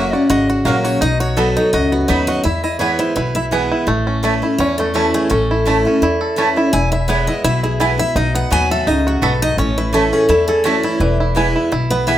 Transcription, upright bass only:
Already playing: F#1
0.30 G#1
0.65 A#1
1.02 B1
1.74 C#2
2.10 D#2
2.45 E2
3.16 B1
3.87 A1
4.59 E2
5.31 A1
6.02 E2
6.73 E1
7.44 B1
8.15 B1
8.51 D#2
8.87 C#2
9.22 B1
9.57 A1
10.29 E2
11.00 E1
11.73 B1

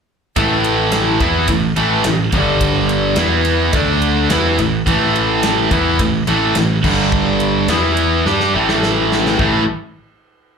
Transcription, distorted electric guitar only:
0.36 A2 E3 A3
1.20 E3 B3 E4
1.49 A2 E3
1.76 A2 E3 A3
2.04 A2 E3
2.33 G2 D3 G3
3.18 E3 B3 E4
3.74 D3 A3 D4
4.30 E3 B3 E4
4.59 A2 E3
4.86 A2 E3 A3
5.71 E3 B3 E4
6.00 A2 E3
6.28 A2 E3 A3
6.56 A2 E3
6.85 G2 D3 G3
7.69 E3 B3 E4
8.26 G3 D4 G4
8.54 A2 E3 A3
9.39 A2 E3 A3

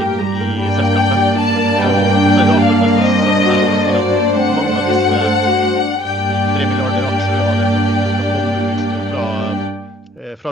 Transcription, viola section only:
0.00 A#3 A#4
0.20 G3 G4
0.39 A#3 A#4
0.59 A#3 D4
4.38 A3
6.03 A#3 D4

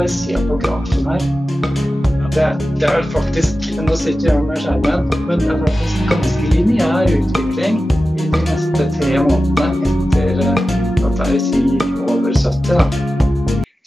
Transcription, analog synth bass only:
Already playing: A#1
0.36 F#1
0.64 A#1
0.92 C#2
1.63 C#2
2.04 C#2
2.59 C#2
2.87 A#1
3.15 F#1
3.44 G#1
4.28 A#1
4.70 C#2
4.83 G#1
4.97 C2
5.10 C#2
5.38 A#1
5.54 C2
5.67 G#1
6.22 C2
6.51 A#1
7.05 G#1
7.90 D#2
8.33 D#2
8.73 D#2
9.01 A#1
9.29 C#2
9.85 F1
10.13 F#1
10.68 A#1
10.97 G#1
11.52 F#1
12.35 C#2
13.20 C#2
13.46 G#1

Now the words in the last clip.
bare se på grafen her. Ja. Det, det, er faktisk Nå sitter jeg med skjermen, men det er faktisk ganske lineær utvikling i de neste tre månedene etter eh, at RSI gikk over 70. Da.